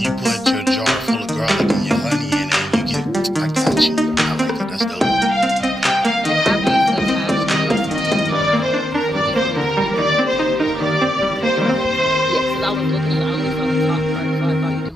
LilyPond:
<<
  \new Staff \with { instrumentName = "Violin section" } { \time 4/4 \key c \minor \tempo 4 = 145 r1 | r1 | r1 | g''8. f''8. ees''8 g''8 f''8 ees''4 |
g''8. ees''8. d''8 ees''8 f''8 ees''4 | d''8. c''8. bes'8 d''8 c''8 bes'4 | d''8. c''8. bes'8 d''4. c''8 | c''2. r4 |
r1 | }
  \new Staff \with { instrumentName = "Ambient pad" } { \time 4/4 \key c \minor r1 | r1 | r1 | <ees c' bes'>1~ |
<ees c' bes'>1 | g'1~ | g'1 | <ees c' bes'>1~ |
<ees c' bes'>1 | }
  \new Staff \with { instrumentName = "Synth pluck" } { \time 4/4 \key c \minor <c ees g bes>8 bes8 c'8 c'8 c8 bes8 ees8 g8 | g,8 bes8 d'8 d'8 g,8 bes8 d8 g8 | ees8 c'8 ees'8 ees'8 ees8 c'8 g8 bes8 | c8 bes8 c'8 c'8 c8 bes8 ees8 g8 |
c8 bes8 c'8 c'8 c8 bes8 ees8 g8 | g,8 bes8 d'8 d'8 g,8 bes8 d8 g8 | ees8 c'8 ees'8 ees'8 ees8 c'8 g8 bes8 | <ees g bes c'>1~ |
<ees g bes c'>1 | }
  \new Staff \with { instrumentName = "808-style bass" } { \clef bass \time 4/4 \key c \minor c,4. r2 r16 c,16 | g,,8 g,,2 g,,8. bes,8. | r8. ees,2~ ees,16 r4 | c,2. r8 c,8 |
c,8. c,8. c,4 c,8 r8 c,8 | r1 | r1 | r1 |
r1 | }
  \new DrumStaff \with { instrumentName = "Drums" } \drummode { \time 4/4 hh8 hho8 hh8 hh8 <hc hh>8 hh8 hh8 <hc hh>16 bd16 | <hh bd>8 <hh bd>8 hh8 hh8 <hc hh>8 <hh bd>8 hh8 hh8 | hh8 <hh hho>32 hh32 <hh bd>32 hh32 hh8 hh8 <hc hh>8 hh16 ss16 r4 | <hh bd>8 hh8 \tuplet 3/2 { hh16 hh16 hh16 hh16 r16 r16 } <hc hh>8 hh8 hh8 <hh bd>8 |
<hh bd>8 hh16 bd16 hh8 <hh bd>8 \tuplet 3/2 { <hc hh>16 r16 r16 <hh bd>16 hh16 hh16 hh16 hh16 hh16 <hh bd>16 hh16 hh16 } | r4 r4 r4 r4 | r4 r4 r4 r4 | r4 r4 r4 r4 |
r4 r4 r4 r4 | }
>>